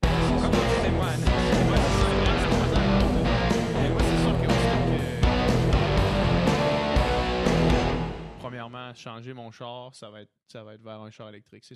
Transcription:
<<
  \new Staff \with { instrumentName = "Distorted electric guitar" } { \clef bass \time 4/4 \key e \minor \tempo 4 = 121 <e, b, e>8 <e, b,>8 <ais, f ais>8 <e, b,>8 r8 <b, fis b>8 <e, b,>8 <g, d g>8~ | <g, d g>8 <e, b, e>8 <e, b,>8 <g, d g>8 <e, b,>8 <ais, f ais>8 r8 <e, b,>8 | <e, b, e>8 <e, b,>8 <ais, f ais>8 <e, b,>8 r8 <b, fis b>8 <e, b,>8 <g, d g>8 | <g, d g>8 <f, c f>8 <d a d'>4 <b, fis b>4 <e, b, e>8 <e, b, e>8 |
r1 | }
  \new Staff \with { instrumentName = "Distorted electric guitar" } { \clef bass \time 4/4 \key e \minor <e, b, e>8 <e, b,>8 <ais, f ais>8 <e, b,>8 r8 <b, fis b>8 <e, b,>8 <g, d g>8~ | <g, d g>8 <e, b, e>8 <e, b,>8 <g, d g>8 <e, b,>8 <ais, f ais>8 r8 <e, b,>8 | <e, b, e>8 <e, b,>8 <ais, f ais>8 <e, b,>8 r8 <b, fis b>8 <e, b,>8 <g, d g>8 | <g, d g>8 <f, c f>8 <d a d'>4 <b, fis b>4 <e, b, e>8 <e, b, e>8 |
r1 | }
  \new Staff \with { instrumentName = "Distorted electric guitar" } { \clef bass \time 4/4 \key e \minor <e, b, e>8 <e, b,>8 <ais, f ais>8 <e, b,>8 r8 <b, fis b>8 <e, b,>8 <g, d g>8~ | <g, d g>8 <e, b, e>8 <e, b,>8 <g, d g>8 <e, b,>8 <ais, f ais>8 r8 <e, b,>8 | <e, b, e>8 <e, b,>8 <ais, f ais>8 <e, b,>8 r8 <b, fis b>8 <e, b,>8 <g, d g>8 | <g, d g>8 <f, c f>8 <d a d'>4 <b, fis b>4 <e, b, e>8 <e, b, e>8 |
r1 | }
  \new Staff \with { instrumentName = "Analog synth bass" } { \clef bass \time 4/4 \key e \minor e,,8 e,,8 ais,,8 e,,8 e,,8 b,,8 e,,8 g,,8~ | g,,8 e,,8 e,,8 g,,8 e,,8 ais,,8 e,,8 e,,8 | e,,8 e,,8 ais,,8 e,,8 e,,8 b,,8 e,,8 g,,8 | g,,8 f,,8 d,4 b,,4 e,,8 e,,8 |
r1 | }
  \new DrumStaff \with { instrumentName = "Drums" } \drummode { \time 4/4 <hho bd>4 <hho sn>4 hho8 bd8 <hho sn>8 <cymc bd>8 | bd8 bd8 <hho sn>8 bd8 <hho bd>4 <hho sn>4 | <hho bd>4 <hho sn>4 hho8 bd8 <hho sn>8 bd8 | <hho bd>4 <hho sn>4 <hho bd>4 <hho sn>8 <cymc bd>8 |
r4 r4 r4 r4 | }
>>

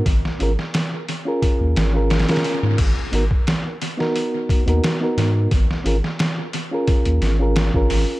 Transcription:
<<
  \new Staff \with { instrumentName = "Reed electric piano" } { \time 4/4 \key gis \dorian \tempo 4 = 88 r8 <cis' eis' gis' ais'>16 r4 <cis' eis' gis' ais'>4 <cis' eis' gis' ais'>8 <cis' eis' gis' ais'>8. | r8 <b dis' fis' ais'>16 r4 <b dis' fis' ais'>4 <b dis' fis' ais'>8 <b dis' fis' ais'>8. | r8 <cis' eis' gis' ais'>16 r4 <cis' eis' gis' ais'>4 <cis' eis' gis' ais'>8 <cis' eis' gis' ais'>8. | }
  \new Staff \with { instrumentName = "Sub bass" } { \clef bass \time 4/4 \key gis \dorian gis,,16 r16 gis,,16 r4. dis,16 gis,,8. r8 gis,16 | gis,,16 r16 gis,,16 r2 dis,16 r8 gis,8 | gis,,16 r16 gis,,16 r4. dis,16 gis,,8. gis,,16 gis,,16 r16 | }
  \new DrumStaff \with { instrumentName = "Drums" } \drummode { \time 4/4 <hho bd>16 sn16 hho16 sn16 <hho sn>8 hho8 <hho bd>8 <hho sn>8 <hho sn>32 <hho sn>32 <hho sn>32 <hho sn>32 hho8 | <cymc hho bd>8 hho16 bd16 <hho sn>8 hho16 sn16 hho8 <hho bd>16 hh16 <hho sn>8 <hho sn>8 | <hho bd>16 sn16 hho16 sn16 <hho sn>8 hho8 <hho bd>16 hh16 <hho sn>8 <hho sn>16 bd16 hho8 | }
>>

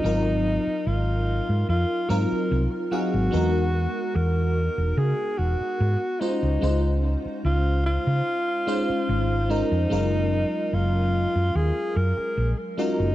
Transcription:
<<
  \new Staff \with { instrumentName = "Alto saxophone" } { \time 4/4 \key des \major \tempo 4 = 73 ees'4 f'4 f'8 bes'8 r8 ges'8~ | ges'4 ais'4 gis'8 fis'4 ees'8~ | ees'8 r8 f'8 f'2 ees'8~ | ees'4 f'4 aes'8 bes'8 r8 ees'8 | }
  \new Staff \with { instrumentName = "FM electric piano" } { \time 4/4 \key des \major <ges c' ees' f' bes'>2~ <ges c' ees' f' bes'>8 <ges c' ees' f' bes'>4 <ges c' ees' aes' f''>8 | <gis b dis' fis' ais'>2.~ <gis b dis' fis' ais'>8 <aes des' ees' f' c''>8 | <aes des' ees' f' c''>2~ <aes des' ees' f' c''>8 <aes des' ees' f' c''>4 <aes des' ees' f' bes'>8 | <ges aes des' f' bes'>2.~ <ges aes des' f' bes'>8 <aes des' f' ges' bes'>8 | }
  \new Staff \with { instrumentName = "Fingered electric bass" } { \clef bass \time 4/4 \key des \major aes,,8. r16 aes,,8. aes,16 f,16 r16 aes,16 r16 c,16 r8 aes,,16 | e,8. r16 e,8. e,,16 des16 r16 e,,16 r16 gis,16 r8 des,16 | des,8. r16 des,8. des16 r4 aes,,8. f,16 | ges,,8. r16 ges,,8. ges,16 ees,16 r16 ges,16 r16 bes,,16 r8 ges,,16 | }
>>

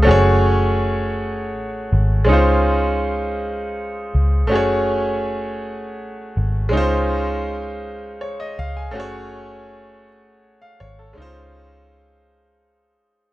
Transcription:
<<
  \new Staff \with { instrumentName = "Grand piano" } { \time 6/8 \key des \major \tempo 4. = 54 << { r2. | r2. | r2. | r2 des''16 ees''16 f''16 aes''16~ |
aes''16 r2 f''16 des''16 a'16~ | a'16 r2 r8. | } \\ { <a des' ges' aes' des''>2. | <aes des' ees' f' c''>2. | <a des' ges' aes' des''>2. | <aes des' ees' f' c''>2. |
<a des' ges' aes' des''>2. | <aes des' ees' f' c''>2. | } >> }
  \new Staff \with { instrumentName = "Fingered electric bass" } { \clef bass \time 6/8 \key des \major ges,,2 a,,8 aes,,8 | des,2~ des,8 des,8 | ges,,2 a,,8 aes,,8 | des,2~ des,8 des,8 |
ges,,2 a,,8 aes,,8 | des,2~ des,8 r8 | }
>>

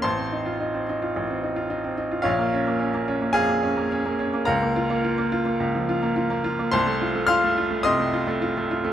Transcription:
<<
  \new Staff \with { instrumentName = "Grand piano" } { \time 4/4 \key bes \minor \tempo 4 = 107 <c'' a'' c'''>2.~ <c'' a'' c'''>8 r8 | <f' des'' f''>2 <aes' f'' aes''>2 | <bes' f'' bes''>2.~ <bes' f'' bes''>8 r8 | <c'' a'' c'''>4 <f'' c''' f'''>4 <ees'' c''' ees'''>2 | }
  \new Staff \with { instrumentName = "Grand piano" } { \time 4/4 \key bes \minor a,,16 c'16 ees'16 f'16 ees'16 c'16 ees'16 f'16 a,,16 c'16 ees'16 f'16 ees'16 c'16 ees'16 f'16 | bes,,16 bes16 des'16 bes16 des'16 bes16 des'16 bes16 f,16 bes16 des'16 bes16 des'16 bes16 des'16 bes16 | des,16 bes16 f'16 bes16 f'16 bes16 f'16 bes16 des,16 f16 f'16 bes16 f'16 bes16 f'16 bes16 | c,16 a16 f'16 a16 f'16 a16 f'16 a16 c16 a16 f'16 a16 f'16 a16 f'16 a16 | }
>>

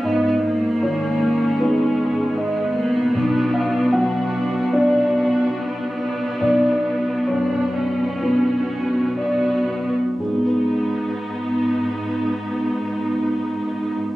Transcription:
<<
  \new Staff \with { instrumentName = "Grand piano" } { \time 4/4 \key b \lydian \tempo 4 = 70 dis''4 cis''4 b'4 dis''4 | r8 eis''8 fis''4 d''2 | d''4 cis''4 b'4 d''4 | <gis, gis b dis' gis' b'>1 | }
  \new Staff \with { instrumentName = "Grand piano" } { \clef bass \time 4/4 \key b \lydian gis,4 dis4 <b dis'>2 | b,,4 fis4 <b d'>2 | b,,4 fis,4 <b d'>2 | r1 | }
  \new Staff \with { instrumentName = "Viola section" } { \time 4/4 \key b \lydian << { b4 cis'2 b4 | d'4 fis'4 fis'4 d'8 d'8~ | d'2 fis'4 fis'8. r16 | dis'1 | } \\ { b8 ais4. gis4 gis8 ais8 | b4 d'4 d'8 d'8 b4~ | b4 d'8 cis'4. b8. r16 | b1 | } >> }
  \new Staff \with { instrumentName = "Cello section" } { \clef bass \time 4/4 \key b \lydian gis,1 | b,1 | b,2.~ b,8. r16 | gis,1 | }
>>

